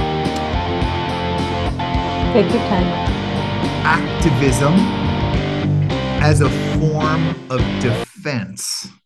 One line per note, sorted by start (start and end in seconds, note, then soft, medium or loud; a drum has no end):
0.00 0.23 D#2 medium
0.00 0.24 G3 medium
0.00 0.25 A#3 medium
0.00 0.25 D#4 medium
0.00 0.27 G4 medium
0.23 0.55 D#2 loud
0.23 0.51 D#3 loud
0.23 0.52 G3 loud
0.23 0.53 A#3 loud
0.23 0.52 D#4 loud
0.23 snare loud
0.23 open hi-hat medium
0.23 tambourine loud
0.28 0.53 G4 loud
0.52 0.80 F1 medium
0.52 0.80 F3 medium
0.52 0.69 C4 loud
0.52 0.67 F4 loud
0.52 0.65 A4 loud
0.52 kick medium
0.67 0.81 C4 medium
0.67 0.82 F4 medium
0.67 0.83 A4 medium
0.81 1.05 F1 medium
0.81 1.08 F3 loud
0.81 1.09 C4 medium
0.81 1.10 F4 medium
0.81 1.11 A4 loud
0.81 kick loud
0.81 tambourine medium
0.81 crash loud
1.06 1.34 F1 medium
1.06 1.36 F3 medium
1.06 tambourine medium
1.10 1.38 C4 medium
1.10 1.39 F4 medium
1.10 1.39 A4 medium
1.36 1.64 F1 loud
1.36 1.66 F3 medium
1.36 1.54 C4 medium
1.36 1.53 F4 medium
1.36 snare loud
1.36 open hi-hat medium
1.36 tambourine loud
1.40 1.51 A4 loud
1.52 1.66 C4 medium
1.52 1.66 F4 medium
1.52 1.66 A4 medium
1.66 1.93 F1 medium
1.66 muted overdriven electric guitar stroke medium
1.66 kick medium
1.66 tambourine medium
1.80 2.09 C4 medium
1.80 2.07 F4 medium
1.80 2.07 A4 medium
1.94 2.21 F1 loud
1.94 kick loud
1.94 open hi-hat medium
2.08 2.23 C4 medium
2.08 2.24 F4 medium
2.08 2.24 A4 medium
2.22 2.49 F1 medium
2.22 2.47 F3 medium
2.22 2.49 C4 medium
2.22 2.50 F4 medium
2.22 2.51 A4 medium
2.22 kick loud
2.48 2.77 F1 medium
2.48 2.77 F3 medium
2.48 2.79 C4 loud
2.48 2.80 F4 loud
2.48 2.81 A4 loud
2.48 snare loud
2.48 open hi-hat medium
2.48 tambourine loud
2.78 3.06 F1 medium
2.78 3.05 F3 medium
2.78 2.95 C4 medium
2.78 2.93 F4 medium
2.78 kick medium
2.82 2.92 A4 medium
2.93 3.07 C4 medium
2.93 3.06 F4 medium
2.93 3.05 A4 medium
3.06 3.34 G1 loud
3.06 3.63 G2 loud
3.06 3.63 D3 medium
3.06 3.36 G3 loud
3.06 kick loud
3.06 open hi-hat medium
3.06 tambourine medium
3.10 3.37 A#3 loud
3.10 3.37 D4 loud
3.10 3.38 A#4 loud
3.35 3.62 G1 loud
3.35 3.64 G3 medium
3.35 3.65 A#3 medium
3.35 3.65 D4 medium
3.35 tambourine medium
3.40 3.66 A#4 medium
3.63 3.90 G1 medium
3.63 4.06 G2 medium
3.63 4.06 D3 medium
3.63 3.81 G3 medium
3.63 3.80 A#3 medium
3.63 3.79 D4 loud
3.63 snare loud
3.63 open hi-hat medium
3.63 tambourine medium
3.67 3.78 A#4 loud
3.79 3.93 G3 medium
3.79 3.93 A#3 medium
3.79 3.93 D4 medium
3.79 3.93 A#4 medium
3.92 4.18 G1 medium
3.92 muted overdriven electric guitar stroke medium
3.92 tambourine medium
4.06 4.37 G3 medium
4.06 4.37 A#3 medium
4.06 4.35 D4 medium
4.06 4.34 A#4 medium
4.20 4.47 G1 loud
4.20 kick loud
4.20 open hi-hat medium
4.20 tambourine soft
4.35 4.48 G3 medium
4.35 4.49 A#3 medium
4.35 4.51 D4 medium
4.35 4.52 A#4 medium
4.48 4.75 G1 medium
4.48 4.76 G3 medium
4.48 4.77 A#3 medium
4.48 4.77 D4 medium
4.48 kick medium
4.48 tambourine medium
4.53 4.78 A#4 medium
4.76 5.03 G1 medium
4.76 5.31 G2 loud
4.76 5.31 D3 medium
4.76 5.04 G3 medium
4.76 5.06 A#3 loud
4.76 5.06 D4 loud
4.76 5.07 A#4 loud
4.76 snare medium
4.76 tambourine loud
5.04 5.31 G1 medium
5.04 5.21 G3 medium
5.04 5.21 A#3 medium
5.04 5.20 D4 medium
5.04 mid tom loud
5.04 tambourine soft
5.09 5.18 A#4 medium
5.19 5.33 G3 medium
5.19 5.33 A#3 medium
5.19 5.32 D4 medium
5.19 5.32 A#4 medium
5.19 floor tom loud
5.34 5.60 G1 loud
5.34 5.61 G2 medium
5.34 5.61 D3 loud
5.34 5.62 G3 loud
5.34 kick loud
5.34 snare loud
5.34 open hi-hat medium
5.61 5.87 G1 medium
5.61 5.85 G2 medium
5.61 5.85 D3 medium
5.88 6.15 C2 loud
5.88 6.17 C3 medium
5.88 6.17 G3 medium
5.88 6.17 C4 loud
5.88 snare loud
5.88 open hi-hat medium
6.18 6.44 G1 medium
6.18 6.41 G2 medium
6.18 6.41 D3 medium
6.18 kick medium
6.32 kick medium
6.45 6.72 G1 loud
6.45 6.72 G2 loud
6.45 6.72 D3 loud
6.45 6.74 G3 loud
6.45 kick loud
6.45 snare loud
6.45 open hi-hat medium
6.73 7.01 G1 medium
6.73 6.96 G2 medium
6.73 6.96 D3 medium
6.73 kick medium
7.01 7.29 F1 loud
7.01 7.29 F2 medium
7.01 7.30 C3 loud
7.01 7.30 F3 medium
7.01 snare loud
7.01 open hi-hat medium
7.31 muted picked electric bass stroke soft
7.31 muted overdriven electric guitar stroke medium
7.58 7.86 G1 loud
7.58 7.86 G2 loud
7.58 7.88 D3 loud
7.58 7.89 G3 loud
7.58 kick loud
7.58 snare loud
7.58 open hi-hat medium
7.88 8.04 A#1 loud
7.88 8.04 A#2 medium
7.88 8.04 F3 medium
7.88 8.04 A#3 loud